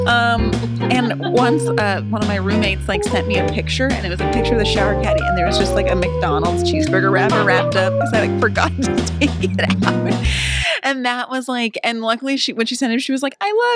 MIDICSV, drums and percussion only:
0, 0, Header, 1, 2, 480
1, 0, Start_track
1, 0, Tempo, 422535
1, 123, Time_signature, 4, 2, 24, 8
1, 12089, End_track
2, 0, Start_track
2, 0, Title_t, "Drums"
2, 114, Note_on_c, 9, 51, 57
2, 228, Note_off_c, 9, 51, 0
2, 434, Note_on_c, 9, 36, 62
2, 548, Note_off_c, 9, 36, 0
2, 597, Note_on_c, 9, 38, 72
2, 598, Note_on_c, 9, 44, 53
2, 598, Note_on_c, 9, 51, 67
2, 710, Note_off_c, 9, 38, 0
2, 712, Note_off_c, 9, 44, 0
2, 712, Note_off_c, 9, 51, 0
2, 1077, Note_on_c, 9, 51, 59
2, 1191, Note_off_c, 9, 51, 0
2, 1555, Note_on_c, 9, 38, 62
2, 1556, Note_on_c, 9, 44, 44
2, 1556, Note_on_c, 9, 51, 65
2, 1668, Note_off_c, 9, 38, 0
2, 1669, Note_off_c, 9, 44, 0
2, 1669, Note_off_c, 9, 51, 0
2, 2037, Note_on_c, 9, 51, 54
2, 2150, Note_off_c, 9, 51, 0
2, 2517, Note_on_c, 9, 38, 72
2, 2518, Note_on_c, 9, 44, 53
2, 2518, Note_on_c, 9, 51, 67
2, 2631, Note_off_c, 9, 38, 0
2, 2632, Note_off_c, 9, 44, 0
2, 2632, Note_off_c, 9, 51, 0
2, 2838, Note_on_c, 9, 38, 36
2, 2951, Note_off_c, 9, 38, 0
2, 2993, Note_on_c, 9, 51, 65
2, 3107, Note_off_c, 9, 51, 0
2, 3473, Note_on_c, 9, 38, 54
2, 3474, Note_on_c, 9, 44, 49
2, 3474, Note_on_c, 9, 51, 66
2, 3587, Note_off_c, 9, 38, 0
2, 3588, Note_off_c, 9, 44, 0
2, 3588, Note_off_c, 9, 51, 0
2, 3795, Note_on_c, 9, 51, 46
2, 3908, Note_off_c, 9, 51, 0
2, 3954, Note_on_c, 9, 51, 54
2, 4068, Note_off_c, 9, 51, 0
2, 4429, Note_on_c, 9, 38, 73
2, 4431, Note_on_c, 9, 44, 67
2, 4431, Note_on_c, 9, 51, 68
2, 4543, Note_off_c, 9, 38, 0
2, 4544, Note_off_c, 9, 44, 0
2, 4544, Note_off_c, 9, 51, 0
2, 4757, Note_on_c, 9, 51, 42
2, 4870, Note_off_c, 9, 51, 0
2, 4918, Note_on_c, 9, 51, 57
2, 5031, Note_off_c, 9, 51, 0
2, 5397, Note_on_c, 9, 38, 64
2, 5398, Note_on_c, 9, 44, 54
2, 5398, Note_on_c, 9, 51, 60
2, 5510, Note_off_c, 9, 38, 0
2, 5511, Note_off_c, 9, 44, 0
2, 5511, Note_off_c, 9, 51, 0
2, 5720, Note_on_c, 9, 51, 47
2, 5833, Note_off_c, 9, 51, 0
2, 5884, Note_on_c, 9, 51, 61
2, 5997, Note_off_c, 9, 51, 0
2, 6360, Note_on_c, 9, 38, 70
2, 6361, Note_on_c, 9, 44, 58
2, 6361, Note_on_c, 9, 51, 69
2, 6473, Note_off_c, 9, 38, 0
2, 6475, Note_off_c, 9, 44, 0
2, 6475, Note_off_c, 9, 51, 0
2, 6684, Note_on_c, 9, 51, 40
2, 6798, Note_off_c, 9, 51, 0
2, 6840, Note_on_c, 9, 51, 68
2, 6954, Note_off_c, 9, 51, 0
2, 7321, Note_on_c, 9, 38, 62
2, 7322, Note_on_c, 9, 44, 45
2, 7322, Note_on_c, 9, 51, 64
2, 7434, Note_off_c, 9, 38, 0
2, 7435, Note_off_c, 9, 44, 0
2, 7435, Note_off_c, 9, 51, 0
2, 7799, Note_on_c, 9, 51, 65
2, 7913, Note_off_c, 9, 51, 0
2, 8284, Note_on_c, 9, 38, 76
2, 8286, Note_on_c, 9, 44, 58
2, 8286, Note_on_c, 9, 51, 82
2, 8398, Note_off_c, 9, 38, 0
2, 8399, Note_off_c, 9, 44, 0
2, 8399, Note_off_c, 9, 51, 0
2, 8769, Note_on_c, 9, 51, 65
2, 8882, Note_off_c, 9, 51, 0
2, 9244, Note_on_c, 9, 38, 72
2, 9245, Note_on_c, 9, 44, 53
2, 9245, Note_on_c, 9, 51, 67
2, 9357, Note_off_c, 9, 38, 0
2, 9359, Note_off_c, 9, 44, 0
2, 9359, Note_off_c, 9, 51, 0
2, 9561, Note_on_c, 9, 51, 49
2, 9675, Note_off_c, 9, 51, 0
2, 9716, Note_on_c, 9, 51, 61
2, 9830, Note_off_c, 9, 51, 0
2, 10196, Note_on_c, 9, 38, 73
2, 10197, Note_on_c, 9, 44, 60
2, 10197, Note_on_c, 9, 51, 76
2, 10309, Note_off_c, 9, 38, 0
2, 10311, Note_off_c, 9, 44, 0
2, 10311, Note_off_c, 9, 51, 0
2, 10516, Note_on_c, 9, 38, 48
2, 10630, Note_off_c, 9, 38, 0
2, 10679, Note_on_c, 9, 48, 52
2, 10793, Note_off_c, 9, 48, 0
2, 11000, Note_on_c, 9, 48, 74
2, 11113, Note_off_c, 9, 48, 0
2, 11156, Note_on_c, 9, 38, 68
2, 11157, Note_on_c, 9, 44, 65
2, 11270, Note_off_c, 9, 38, 0
2, 11271, Note_off_c, 9, 44, 0
2, 11477, Note_on_c, 9, 38, 91
2, 11591, Note_off_c, 9, 38, 0
2, 11639, Note_on_c, 9, 36, 71
2, 11641, Note_on_c, 9, 49, 68
2, 11753, Note_off_c, 9, 36, 0
2, 11755, Note_off_c, 9, 49, 0
2, 12089, End_track
0, 0, End_of_file